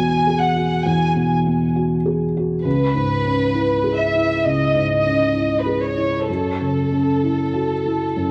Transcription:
Already playing: felt piano E2 B2 B3 F#4, violin section G#5
0.27 felt piano G#4
0.41 violin section F#5
0.56 felt piano F#4
0.86 felt piano E2, violin section G#5
1.16 felt piano B2
1.47 felt piano B3
1.76 felt piano F#4
2.06 felt piano G#4
2.37 felt piano F#4
2.64 felt piano C#2, violin section B4
2.95 felt piano G#2
3.25 felt piano C#4
3.55 felt piano E4
3.84 felt piano G#4
4.00 violin section E5
4.15 felt piano E4
4.44 felt piano C#2, violin section D#5
4.75 felt piano G#2
5.06 felt piano C#4
5.36 felt piano E4
5.59 violin section B4
5.66 felt piano G#4
5.83 violin section C#5
5.98 felt piano E4
6.29 felt piano F#2, violin section A4
6.61 felt piano C#3
6.92 felt piano C#4
7.24 felt piano E4
7.54 felt piano F#4
7.86 felt piano E4
8.17 felt piano F#2

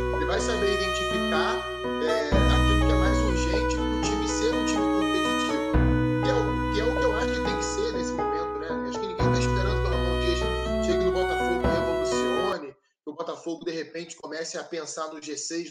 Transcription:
Already playing: upright bass B1, soft synth lead F#4, violin B4
0.13 grand piano B4
0.38 grand piano B3, violin D#5
0.62 grand piano F#4
1.11 grand piano A3
1.35 grand piano F#4
1.84 grand piano B3
2.07 grand piano A4, violin E5
2.31 upright bass B1, grand piano B3, soft synth lead D#4, violin D#5, frame drum
2.81 grand piano G#4, violin C#5
3.05 grand piano B3
3.30 violin B4, frame drum
3.54 grand piano B4
3.78 grand piano B3, violin A4
4.03 grand piano G#4, frame drum
4.29 violin B4
4.51 grand piano B3, violin D#5
4.76 grand piano G#4, violin C#5, frame drum
5.01 violin D#5, frame drum
5.25 grand piano B3
5.49 grand piano A4, violin C#5, frame drum
5.73 upright bass B1, grand piano B3, violin B4, frame drum
5.98 frame drum
6.23 grand piano G#4
6.47 grand piano B3, frame drum
6.96 grand piano B4, frame drum
7.21 grand piano B3
7.45 grand piano G#4, frame drum
7.94 grand piano B3
8.19 grand piano G#4
8.45 frame drum
8.70 grand piano B3, frame drum
8.94 grand piano A4
9.19 upright bass B1, grand piano B3, soft synth lead F#4, violin B4, frame drum
9.68 grand piano F#4
9.92 grand piano B3, violin D#5, frame drum
10.41 grand piano A4, frame drum
10.65 grand piano A3, violin E5
10.91 grand piano F#4, frame drum
11.12 violin F#5, frame drum
11.40 grand piano B3
11.62 grand piano B4, violin E5, frame drum
12.11 grand piano B3, violin D#5
12.36 grand piano G#4

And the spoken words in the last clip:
ele vai saber identificar é, aquilo que é mais urgente para o time ser um time competitivo. Que é, que é o que eu acho que tem que ser nesse momento, né? Acho que ninguém está esperando que o Ramon Dias chegue no Botafogo e revolucione, que o Botafogo, de repente, comece a pensar no G6